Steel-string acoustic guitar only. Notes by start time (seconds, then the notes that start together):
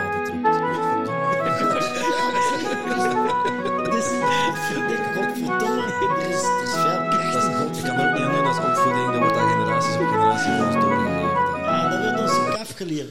Already playing: G#2 D#3 G#3 B3 D#4 G#4
0.13 G#3 B3 D#4 G#4
0.31 G#3 B3 D#4 G#4
0.45 A2 E3 B3 C#4 E4
0.75 E3 B3 C#4 E4
0.93 B3 C#4 E4
1.07 A2 E3 B3 C#4 E4
1.38 E3 B3 C#4 E4
1.56 B3 C#4 E4
1.69 B2 F#3 B3 D#4 F#4
2.01 F#3 B3 D#4 F#4
2.19 B3 D#4 F#4
2.32 B2 F#3 B3 D#4 F#4
2.63 F#3 B3 D#4 F#4
2.81 B3 D#4 F#4
2.95 B2 F#3 B3 D#4 F#4
3.26 F#3 B3 D#4 F#4
3.44 B3 D#4 F#4
3.57 B2 F#3 B3 D#4 F#4
3.89 F#3 B3 D#4 F#4
4.06 B3 D#4 F#4
4.20 G#2 D#3 G#3 B3 D#4 G#4
4.52 G#3 B3 D#4 G#4
4.70 G#3 B3 D#4 G#4
4.84 G#2 D#3 G#3 B3 D#4 G#4
5.15 G#3 B3 D#4 G#4
5.33 G#3 B3 D#4 G#4
5.46 B2 F#3 B3 D#4 F#4
5.77 F#3 B3 D#4 F#4
6.08 B2 F#3 B3 D#4 F#4
6.40 F#3 B3 D#4 F#4
6.58 B3 D#4 F#4
6.71 E2 B2 E3 G#3 B3 F#4
7.02 E3 G#3 B3 F#4
7.20 E3 G#3 B3 F#4
7.34 E2 B2 E3 G#3 B3 F#4
7.66 E3 G#3 B3 F#4
7.83 E3 G#3 B3 F#4
7.96 E2 B2 E3 G#3 B3 F#4
8.15 E3 G#3 B3 F#4
8.28 E3 G#3 B3 F#4
8.60 E2 B2 E3 G#3 B3 F#4
8.78 E3 G#3 B3 F#4
9.09 E3 G#3 B3 F#4
9.22 A2 E3 A3 C#4 E4
9.39 A3 C#4 E4
9.52 E3 A3 C#4 E4
9.83 A2 E3 A3 C#4 E4
10.01 A3 C#4 E4
10.31 A3 C#4 E4
10.46 F#2 C#3 F#3 A3 C#4 F#4
10.63 F#3 A3 C#4 F#4
10.75 F#3 A3 C#4 F#4
11.06 F#2 C#3 F#3 A3 C#4 F#4
11.24 F#3 A3 C#4 F#4
11.55 F#3 A3 C#4 F#4
11.69 B2 E3 B3 E4 F#4
11.86 B3 E4 F#4
12.00 E3 B3 E4 F#4
12.31 B3 D#4 F#4 C#5
12.48 D#4 F#4 C#5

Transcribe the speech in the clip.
altijd roept. Godverdomme. God, ja, zie, dus, dus godverdikke, godverdomme, en er is, er is veel kracht Dat in is, godverdomme. ik kan er ook niet aan doen als opvoeding. Dat wordt dat generaties op generaties bij ons doorgegeven. Dat, Ja, dat wordt ons ook afgeleerd.